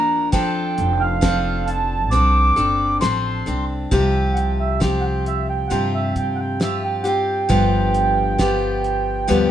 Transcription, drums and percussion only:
0, 0, Header, 1, 2, 480
1, 0, Start_track
1, 0, Tempo, 895522
1, 178, Time_signature, 4, 2, 24, 8
1, 5094, End_track
2, 0, Start_track
2, 0, Title_t, "Drums"
2, 173, Note_on_c, 9, 42, 63
2, 177, Note_on_c, 9, 36, 85
2, 227, Note_off_c, 9, 42, 0
2, 230, Note_off_c, 9, 36, 0
2, 417, Note_on_c, 9, 42, 49
2, 471, Note_off_c, 9, 42, 0
2, 657, Note_on_c, 9, 38, 85
2, 657, Note_on_c, 9, 42, 63
2, 658, Note_on_c, 9, 36, 62
2, 711, Note_off_c, 9, 38, 0
2, 711, Note_off_c, 9, 42, 0
2, 712, Note_off_c, 9, 36, 0
2, 899, Note_on_c, 9, 42, 46
2, 952, Note_off_c, 9, 42, 0
2, 1141, Note_on_c, 9, 42, 66
2, 1194, Note_off_c, 9, 42, 0
2, 1378, Note_on_c, 9, 42, 51
2, 1432, Note_off_c, 9, 42, 0
2, 1620, Note_on_c, 9, 38, 81
2, 1620, Note_on_c, 9, 42, 70
2, 1673, Note_off_c, 9, 38, 0
2, 1673, Note_off_c, 9, 42, 0
2, 1860, Note_on_c, 9, 42, 55
2, 1914, Note_off_c, 9, 42, 0
2, 2100, Note_on_c, 9, 36, 76
2, 2100, Note_on_c, 9, 42, 61
2, 2153, Note_off_c, 9, 36, 0
2, 2154, Note_off_c, 9, 42, 0
2, 2341, Note_on_c, 9, 42, 48
2, 2395, Note_off_c, 9, 42, 0
2, 2580, Note_on_c, 9, 36, 61
2, 2581, Note_on_c, 9, 38, 79
2, 2581, Note_on_c, 9, 42, 66
2, 2633, Note_off_c, 9, 36, 0
2, 2634, Note_off_c, 9, 38, 0
2, 2634, Note_off_c, 9, 42, 0
2, 2821, Note_on_c, 9, 42, 44
2, 2875, Note_off_c, 9, 42, 0
2, 3061, Note_on_c, 9, 42, 62
2, 3115, Note_off_c, 9, 42, 0
2, 3301, Note_on_c, 9, 42, 49
2, 3354, Note_off_c, 9, 42, 0
2, 3542, Note_on_c, 9, 38, 80
2, 3542, Note_on_c, 9, 42, 58
2, 3595, Note_off_c, 9, 38, 0
2, 3595, Note_off_c, 9, 42, 0
2, 3779, Note_on_c, 9, 42, 50
2, 3833, Note_off_c, 9, 42, 0
2, 4018, Note_on_c, 9, 42, 54
2, 4019, Note_on_c, 9, 36, 80
2, 4072, Note_off_c, 9, 42, 0
2, 4073, Note_off_c, 9, 36, 0
2, 4259, Note_on_c, 9, 42, 45
2, 4312, Note_off_c, 9, 42, 0
2, 4499, Note_on_c, 9, 36, 71
2, 4499, Note_on_c, 9, 38, 89
2, 4499, Note_on_c, 9, 42, 61
2, 4552, Note_off_c, 9, 38, 0
2, 4552, Note_off_c, 9, 42, 0
2, 4553, Note_off_c, 9, 36, 0
2, 4740, Note_on_c, 9, 42, 44
2, 4793, Note_off_c, 9, 42, 0
2, 4980, Note_on_c, 9, 42, 65
2, 5034, Note_off_c, 9, 42, 0
2, 5094, End_track
0, 0, End_of_file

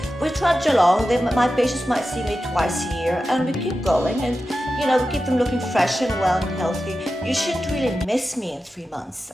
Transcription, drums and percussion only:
0, 0, Header, 1, 2, 480
1, 0, Start_track
1, 0, Tempo, 637620
1, 993, Time_signature, 4, 2, 24, 8
1, 6057, End_track
2, 0, Start_track
2, 0, Title_t, "Drums"
2, 27, Note_on_c, 9, 36, 92
2, 27, Note_on_c, 9, 42, 86
2, 102, Note_off_c, 9, 36, 0
2, 103, Note_off_c, 9, 42, 0
2, 265, Note_on_c, 9, 42, 71
2, 269, Note_on_c, 9, 36, 93
2, 340, Note_off_c, 9, 42, 0
2, 344, Note_off_c, 9, 36, 0
2, 384, Note_on_c, 9, 42, 48
2, 460, Note_off_c, 9, 42, 0
2, 507, Note_on_c, 9, 42, 78
2, 516, Note_on_c, 9, 38, 118
2, 582, Note_off_c, 9, 42, 0
2, 591, Note_off_c, 9, 38, 0
2, 746, Note_on_c, 9, 36, 88
2, 754, Note_on_c, 9, 42, 69
2, 822, Note_off_c, 9, 36, 0
2, 829, Note_off_c, 9, 42, 0
2, 873, Note_on_c, 9, 42, 45
2, 948, Note_off_c, 9, 42, 0
2, 988, Note_on_c, 9, 42, 78
2, 989, Note_on_c, 9, 36, 102
2, 1063, Note_off_c, 9, 42, 0
2, 1064, Note_off_c, 9, 36, 0
2, 1112, Note_on_c, 9, 42, 34
2, 1187, Note_off_c, 9, 42, 0
2, 1231, Note_on_c, 9, 42, 60
2, 1306, Note_off_c, 9, 42, 0
2, 1346, Note_on_c, 9, 42, 51
2, 1422, Note_off_c, 9, 42, 0
2, 1470, Note_on_c, 9, 42, 83
2, 1476, Note_on_c, 9, 38, 117
2, 1546, Note_off_c, 9, 42, 0
2, 1551, Note_off_c, 9, 38, 0
2, 1710, Note_on_c, 9, 42, 78
2, 1711, Note_on_c, 9, 36, 100
2, 1721, Note_on_c, 9, 38, 36
2, 1786, Note_off_c, 9, 36, 0
2, 1786, Note_off_c, 9, 42, 0
2, 1796, Note_off_c, 9, 38, 0
2, 1835, Note_on_c, 9, 42, 56
2, 1910, Note_off_c, 9, 42, 0
2, 1950, Note_on_c, 9, 36, 99
2, 1953, Note_on_c, 9, 42, 89
2, 2026, Note_off_c, 9, 36, 0
2, 2028, Note_off_c, 9, 42, 0
2, 2188, Note_on_c, 9, 42, 72
2, 2192, Note_on_c, 9, 36, 85
2, 2263, Note_off_c, 9, 42, 0
2, 2267, Note_off_c, 9, 36, 0
2, 2306, Note_on_c, 9, 42, 45
2, 2381, Note_off_c, 9, 42, 0
2, 2436, Note_on_c, 9, 38, 52
2, 2511, Note_off_c, 9, 38, 0
2, 2547, Note_on_c, 9, 48, 51
2, 2622, Note_off_c, 9, 48, 0
2, 2666, Note_on_c, 9, 45, 86
2, 2741, Note_off_c, 9, 45, 0
2, 2788, Note_on_c, 9, 43, 69
2, 2863, Note_off_c, 9, 43, 0
2, 2906, Note_on_c, 9, 49, 79
2, 2910, Note_on_c, 9, 36, 114
2, 2981, Note_off_c, 9, 49, 0
2, 2985, Note_off_c, 9, 36, 0
2, 3146, Note_on_c, 9, 42, 53
2, 3222, Note_off_c, 9, 42, 0
2, 3260, Note_on_c, 9, 42, 41
2, 3335, Note_off_c, 9, 42, 0
2, 3390, Note_on_c, 9, 38, 101
2, 3465, Note_off_c, 9, 38, 0
2, 3624, Note_on_c, 9, 42, 87
2, 3700, Note_off_c, 9, 42, 0
2, 3751, Note_on_c, 9, 42, 58
2, 3826, Note_off_c, 9, 42, 0
2, 3868, Note_on_c, 9, 42, 94
2, 3870, Note_on_c, 9, 36, 86
2, 3943, Note_off_c, 9, 42, 0
2, 3945, Note_off_c, 9, 36, 0
2, 3991, Note_on_c, 9, 42, 30
2, 4066, Note_off_c, 9, 42, 0
2, 4107, Note_on_c, 9, 42, 69
2, 4112, Note_on_c, 9, 36, 86
2, 4182, Note_off_c, 9, 42, 0
2, 4187, Note_off_c, 9, 36, 0
2, 4228, Note_on_c, 9, 42, 50
2, 4303, Note_off_c, 9, 42, 0
2, 4361, Note_on_c, 9, 38, 116
2, 4436, Note_off_c, 9, 38, 0
2, 4475, Note_on_c, 9, 42, 30
2, 4550, Note_off_c, 9, 42, 0
2, 4589, Note_on_c, 9, 36, 93
2, 4594, Note_on_c, 9, 42, 63
2, 4665, Note_off_c, 9, 36, 0
2, 4670, Note_off_c, 9, 42, 0
2, 4713, Note_on_c, 9, 42, 45
2, 4788, Note_off_c, 9, 42, 0
2, 4830, Note_on_c, 9, 42, 85
2, 4832, Note_on_c, 9, 36, 109
2, 4905, Note_off_c, 9, 42, 0
2, 4907, Note_off_c, 9, 36, 0
2, 4954, Note_on_c, 9, 42, 39
2, 5029, Note_off_c, 9, 42, 0
2, 5076, Note_on_c, 9, 42, 65
2, 5151, Note_off_c, 9, 42, 0
2, 5191, Note_on_c, 9, 42, 46
2, 5266, Note_off_c, 9, 42, 0
2, 5317, Note_on_c, 9, 38, 121
2, 5393, Note_off_c, 9, 38, 0
2, 5551, Note_on_c, 9, 42, 79
2, 5626, Note_off_c, 9, 42, 0
2, 5677, Note_on_c, 9, 42, 53
2, 5752, Note_off_c, 9, 42, 0
2, 5790, Note_on_c, 9, 36, 95
2, 5790, Note_on_c, 9, 42, 98
2, 5865, Note_off_c, 9, 36, 0
2, 5865, Note_off_c, 9, 42, 0
2, 5910, Note_on_c, 9, 42, 28
2, 5918, Note_on_c, 9, 38, 27
2, 5985, Note_off_c, 9, 42, 0
2, 5993, Note_off_c, 9, 38, 0
2, 6027, Note_on_c, 9, 42, 74
2, 6031, Note_on_c, 9, 36, 91
2, 6057, Note_off_c, 9, 36, 0
2, 6057, Note_off_c, 9, 42, 0
2, 6057, End_track
0, 0, End_of_file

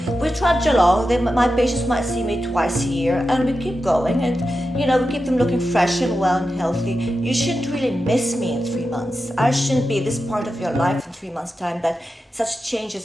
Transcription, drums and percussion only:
0, 0, Header, 1, 2, 480
1, 0, Start_track
1, 0, Tempo, 666667
1, 53, Time_signature, 4, 2, 24, 8
1, 7922, End_track
2, 0, Start_track
2, 0, Title_t, "Kendang"
2, 51, Note_on_c, 9, 63, 58
2, 51, Note_on_c, 9, 64, 88
2, 123, Note_off_c, 9, 63, 0
2, 123, Note_off_c, 9, 64, 0
2, 169, Note_on_c, 9, 62, 22
2, 241, Note_off_c, 9, 62, 0
2, 420, Note_on_c, 9, 62, 21
2, 492, Note_off_c, 9, 62, 0
2, 545, Note_on_c, 9, 63, 44
2, 617, Note_off_c, 9, 63, 0
2, 658, Note_on_c, 9, 62, 18
2, 730, Note_off_c, 9, 62, 0
2, 901, Note_on_c, 9, 62, 21
2, 973, Note_off_c, 9, 62, 0
2, 1143, Note_on_c, 9, 62, 21
2, 1215, Note_off_c, 9, 62, 0
2, 1269, Note_on_c, 9, 64, 66
2, 1341, Note_off_c, 9, 64, 0
2, 1383, Note_on_c, 9, 62, 23
2, 1455, Note_off_c, 9, 62, 0
2, 1497, Note_on_c, 9, 64, 68
2, 1569, Note_off_c, 9, 64, 0
2, 1614, Note_on_c, 9, 62, 25
2, 1686, Note_off_c, 9, 62, 0
2, 1863, Note_on_c, 9, 62, 26
2, 1935, Note_off_c, 9, 62, 0
2, 1981, Note_on_c, 9, 63, 50
2, 1981, Note_on_c, 9, 64, 83
2, 2053, Note_off_c, 9, 63, 0
2, 2053, Note_off_c, 9, 64, 0
2, 2102, Note_on_c, 9, 62, 21
2, 2174, Note_off_c, 9, 62, 0
2, 2349, Note_on_c, 9, 62, 22
2, 2421, Note_off_c, 9, 62, 0
2, 2457, Note_on_c, 9, 63, 52
2, 2529, Note_off_c, 9, 63, 0
2, 2582, Note_on_c, 9, 62, 18
2, 2654, Note_off_c, 9, 62, 0
2, 2821, Note_on_c, 9, 62, 19
2, 2893, Note_off_c, 9, 62, 0
2, 2941, Note_on_c, 9, 63, 58
2, 3013, Note_off_c, 9, 63, 0
2, 3064, Note_on_c, 9, 62, 19
2, 3136, Note_off_c, 9, 62, 0
2, 3175, Note_on_c, 9, 64, 52
2, 3247, Note_off_c, 9, 64, 0
2, 3299, Note_on_c, 9, 62, 24
2, 3371, Note_off_c, 9, 62, 0
2, 3419, Note_on_c, 9, 64, 57
2, 3491, Note_off_c, 9, 64, 0
2, 3544, Note_on_c, 9, 62, 25
2, 3616, Note_off_c, 9, 62, 0
2, 3663, Note_on_c, 9, 63, 54
2, 3735, Note_off_c, 9, 63, 0
2, 3777, Note_on_c, 9, 62, 23
2, 3849, Note_off_c, 9, 62, 0
2, 3888, Note_on_c, 9, 63, 52
2, 3888, Note_on_c, 9, 64, 76
2, 3960, Note_off_c, 9, 63, 0
2, 3960, Note_off_c, 9, 64, 0
2, 4001, Note_on_c, 9, 62, 23
2, 4073, Note_off_c, 9, 62, 0
2, 4244, Note_on_c, 9, 62, 17
2, 4316, Note_off_c, 9, 62, 0
2, 4363, Note_on_c, 9, 63, 50
2, 4435, Note_off_c, 9, 63, 0
2, 4486, Note_on_c, 9, 62, 18
2, 4558, Note_off_c, 9, 62, 0
2, 4729, Note_on_c, 9, 62, 19
2, 4801, Note_off_c, 9, 62, 0
2, 5094, Note_on_c, 9, 64, 61
2, 5166, Note_off_c, 9, 64, 0
2, 5210, Note_on_c, 9, 62, 19
2, 5282, Note_off_c, 9, 62, 0
2, 5331, Note_on_c, 9, 64, 61
2, 5403, Note_off_c, 9, 64, 0
2, 5456, Note_on_c, 9, 62, 22
2, 5528, Note_off_c, 9, 62, 0
2, 5573, Note_on_c, 9, 63, 60
2, 5645, Note_off_c, 9, 63, 0
2, 5694, Note_on_c, 9, 62, 25
2, 5766, Note_off_c, 9, 62, 0
2, 5806, Note_on_c, 9, 63, 59
2, 5806, Note_on_c, 9, 64, 85
2, 5878, Note_off_c, 9, 63, 0
2, 5878, Note_off_c, 9, 64, 0
2, 5932, Note_on_c, 9, 62, 23
2, 6004, Note_off_c, 9, 62, 0
2, 6167, Note_on_c, 9, 62, 19
2, 6239, Note_off_c, 9, 62, 0
2, 6281, Note_on_c, 9, 63, 40
2, 6353, Note_off_c, 9, 63, 0
2, 6414, Note_on_c, 9, 62, 18
2, 6486, Note_off_c, 9, 62, 0
2, 6660, Note_on_c, 9, 62, 19
2, 6732, Note_off_c, 9, 62, 0
2, 6781, Note_on_c, 9, 63, 46
2, 6853, Note_off_c, 9, 63, 0
2, 6898, Note_on_c, 9, 62, 21
2, 6970, Note_off_c, 9, 62, 0
2, 7025, Note_on_c, 9, 64, 52
2, 7097, Note_off_c, 9, 64, 0
2, 7150, Note_on_c, 9, 62, 21
2, 7222, Note_off_c, 9, 62, 0
2, 7274, Note_on_c, 9, 64, 57
2, 7346, Note_off_c, 9, 64, 0
2, 7397, Note_on_c, 9, 62, 23
2, 7469, Note_off_c, 9, 62, 0
2, 7503, Note_on_c, 9, 63, 47
2, 7575, Note_off_c, 9, 63, 0
2, 7633, Note_on_c, 9, 62, 23
2, 7705, Note_off_c, 9, 62, 0
2, 7742, Note_on_c, 9, 63, 59
2, 7742, Note_on_c, 9, 64, 73
2, 7814, Note_off_c, 9, 63, 0
2, 7814, Note_off_c, 9, 64, 0
2, 7865, Note_on_c, 9, 62, 19
2, 7922, Note_off_c, 9, 62, 0
2, 7922, End_track
0, 0, End_of_file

